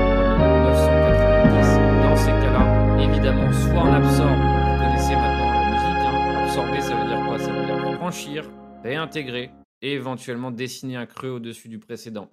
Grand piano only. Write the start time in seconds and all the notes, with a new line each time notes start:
Already playing: A3 C#4 F#4 A4
0.37 D#3 A#3 C#4 D#4 F#4
0.45 G4
1.44 G#2 G#3 C#4 D#4
2.57 G#2 G#3 C4 D#4 C5
3.80 C#2 C4 C#4
3.85 F4 G#4